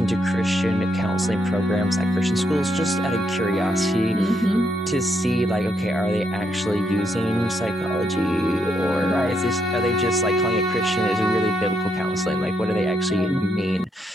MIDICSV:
0, 0, Header, 1, 4, 480
1, 0, Start_track
1, 0, Tempo, 500000
1, 13287, End_track
2, 0, Start_track
2, 0, Title_t, "Ambient pad"
2, 0, Program_c, 0, 92
2, 0, Note_on_c, 0, 66, 81
2, 13287, Note_off_c, 0, 66, 0
2, 13287, End_track
3, 0, Start_track
3, 0, Title_t, "Horsehead fiddle"
3, 0, Program_c, 1, 110
3, 61, Note_on_c, 1, 61, 97
3, 1168, Note_on_c, 1, 59, 86
3, 1183, Note_off_c, 1, 61, 0
3, 2284, Note_on_c, 1, 61, 108
3, 2298, Note_off_c, 1, 59, 0
3, 3386, Note_on_c, 1, 64, 81
3, 3401, Note_off_c, 1, 61, 0
3, 4205, Note_off_c, 1, 64, 0
3, 6122, Note_on_c, 1, 62, 77
3, 6691, Note_on_c, 1, 61, 86
3, 6706, Note_off_c, 1, 62, 0
3, 7793, Note_off_c, 1, 61, 0
3, 7799, Note_on_c, 1, 61, 87
3, 8903, Note_on_c, 1, 66, 100
3, 8917, Note_off_c, 1, 61, 0
3, 12778, Note_off_c, 1, 66, 0
3, 13287, End_track
4, 0, Start_track
4, 0, Title_t, "Synth drone"
4, 0, Program_c, 2, 95
4, 0, Note_on_c, 2, 42, 62
4, 0, Note_on_c, 2, 54, 63
4, 13287, Note_off_c, 2, 42, 0
4, 13287, Note_off_c, 2, 54, 0
4, 13287, End_track
0, 0, End_of_file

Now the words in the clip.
into Christian counseling programs at Christian schools just out of curiosity Mhm. to see like okay are they actually using psychology or Right. is this are they just like calling it christian is it really biblical counseling like what do they actually Right. mean